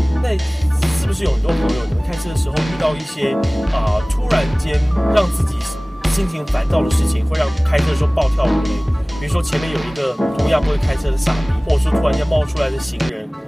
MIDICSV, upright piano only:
0, 0, Header, 1, 2, 480
1, 0, Start_track
1, 0, Tempo, 869565
1, 1898, Time_signature, 4, 2, 24, 8
1, 7228, End_track
2, 0, Start_track
2, 0, Title_t, "Upright piano"
2, 0, Program_c, 0, 0
2, 0, Note_on_c, 0, 52, 71
2, 0, Note_on_c, 0, 56, 63
2, 0, Note_on_c, 0, 59, 62
2, 0, Note_on_c, 0, 63, 75
2, 72, Note_off_c, 0, 52, 0
2, 74, Note_off_c, 0, 56, 0
2, 78, Note_off_c, 0, 59, 0
2, 80, Note_off_c, 0, 63, 0
2, 820, Note_on_c, 0, 52, 87
2, 826, Note_on_c, 0, 56, 80
2, 830, Note_on_c, 0, 59, 79
2, 836, Note_on_c, 0, 63, 88
2, 923, Note_off_c, 0, 52, 0
2, 926, Note_off_c, 0, 56, 0
2, 927, Note_off_c, 0, 59, 0
2, 931, Note_off_c, 0, 63, 0
2, 1776, Note_on_c, 0, 56, 66
2, 1782, Note_on_c, 0, 58, 61
2, 1788, Note_on_c, 0, 61, 64
2, 1795, Note_on_c, 0, 64, 73
2, 1992, Note_off_c, 0, 56, 0
2, 1995, Note_off_c, 0, 58, 0
2, 1998, Note_off_c, 0, 61, 0
2, 2001, Note_off_c, 0, 64, 0
2, 2738, Note_on_c, 0, 56, 88
2, 2741, Note_on_c, 0, 58, 75
2, 2747, Note_on_c, 0, 61, 74
2, 2752, Note_on_c, 0, 64, 94
2, 2841, Note_off_c, 0, 56, 0
2, 2843, Note_off_c, 0, 58, 0
2, 2846, Note_off_c, 0, 61, 0
2, 2849, Note_off_c, 0, 64, 0
2, 3697, Note_on_c, 0, 52, 66
2, 3704, Note_on_c, 0, 56, 59
2, 3709, Note_on_c, 0, 59, 60
2, 3714, Note_on_c, 0, 63, 70
2, 3912, Note_off_c, 0, 52, 0
2, 3916, Note_off_c, 0, 56, 0
2, 3918, Note_off_c, 0, 59, 0
2, 3921, Note_off_c, 0, 63, 0
2, 4658, Note_on_c, 0, 52, 83
2, 4664, Note_on_c, 0, 56, 81
2, 4669, Note_on_c, 0, 59, 80
2, 4675, Note_on_c, 0, 63, 98
2, 4761, Note_off_c, 0, 52, 0
2, 4764, Note_off_c, 0, 56, 0
2, 4767, Note_off_c, 0, 59, 0
2, 4770, Note_off_c, 0, 63, 0
2, 5620, Note_on_c, 0, 56, 70
2, 5626, Note_on_c, 0, 58, 67
2, 5633, Note_on_c, 0, 61, 62
2, 5637, Note_on_c, 0, 64, 75
2, 5834, Note_off_c, 0, 56, 0
2, 5837, Note_off_c, 0, 58, 0
2, 5840, Note_off_c, 0, 61, 0
2, 5842, Note_off_c, 0, 64, 0
2, 6577, Note_on_c, 0, 56, 87
2, 6582, Note_on_c, 0, 58, 78
2, 6588, Note_on_c, 0, 61, 76
2, 6593, Note_on_c, 0, 64, 95
2, 6681, Note_off_c, 0, 56, 0
2, 6684, Note_off_c, 0, 58, 0
2, 6687, Note_off_c, 0, 61, 0
2, 6689, Note_off_c, 0, 64, 0
2, 7228, End_track
0, 0, End_of_file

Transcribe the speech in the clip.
那是不是有很多朋友，你们开车的时候遇到一些啊突然间让自己心情烦躁的事情，会让开车的时候暴跳如雷。比如说前面有一个同样不会开车的傻逼，或者说突然间冒出来的行人，